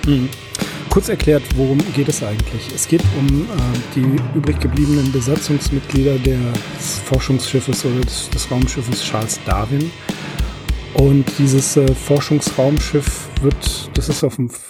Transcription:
\new DrumStaff \with { instrumentName = "Drums" } \drummode { \time 4/4 \tempo 4 = 101 <bd cymr>8 cymr8 <cymr sn>8 <bd cymr>8 <bd cymr>8 <bd cymr>8 <cymr sn>8 <cymr sn>8 | <bd cymr>8 cymr8 <cymr sn>8 <bd cymr>8 <bd sn>16 sn8 tommh16 toml8 tomfh16 tomfh16 | <cymc bd>8 cymr8 <cymr sn>8 <bd cymr>8 <bd cymr>8 <bd cymr>8 <cymr sn>8 <cymr sn>8 | <bd cymr>8 cymr8 <cymr sn>8 <bd cymr>8 <bd cymr>8 <bd cymr>8 <cymr sn>8 cymr8 |
<bd cymr>8 cymr8 <cymr sn>8 <bd cymr>8 <bd cymr>8 <bd cymr>8 <cymr sn>8 <cymr sn>8 | <bd cymr>8 cymr8 <cymr sn>8 <bd cymr>8 bd8 bd16 bd16 bd8 bd16 sn16 | }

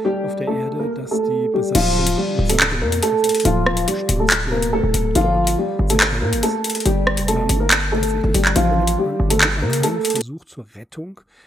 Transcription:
<<
  \new Staff \with { instrumentName = "Grand piano" } { \time 4/4 \key d \minor \tempo 4 = 141 <g g'>4 <a a'>8. <bes bes'>16 r8 <a a'>4 <g g'>8 | <f f'>4 <g g'>8. <a a'>16 r8 <bes bes'>8 <a a'>4 | <f f'>4 <g g'>8. <a a'>16 r8 <bes bes'>8 <a a'>4 | <f f'>4 <g g'>8. <a a'>16 r8 <bes bes'>8 <a a'>4 |
<g g'>4 <a a'>8. <bes bes'>16 r8 <a a'>4 <g g'>8 | <f f'>4 <g g'>8. <a a'>16 r8 <bes bes'>8 <a a'>4 | }
  \new Staff \with { instrumentName = "808-style bass" } { \clef bass \time 4/4 \key d \minor r1 | d,,4 r8 cis,,4 f,8 r4 | d,,4 r8 d,,4.~ d,,16 d,,16 d,,8 | g,,4 r8 g,,4 bes,16 g,,16 r4 |
g,,8. f,,8. g,,4.~ g,,16 g,,16 g,,8 | a,,4 r8 g,,4 cis8 r4 | }
  \new DrumStaff \with { instrumentName = "Drums" } \drummode { \time 4/4 r4 r4 r4 r4 | <cymc hh>8. hh16 r8. hh16 hc8. hh16 hh8 hh32 hh32 hh32 hh32 | hh8 ss16 hh16 hh8 hh8 <hc hh>8. hh16 r8 hh8 | hh8. hh16 r8. hh16 hc8. hh16 hh8 hh32 hh32 hh32 hh32 |
hh8 ss16 hh16 hh8 hh8 <hc hh>8. hh16 r8 hh16 hc16 | hh8. hh16 r8. hh16 hc8. hh16 hh8 hh32 hh32 hh16 | }
>>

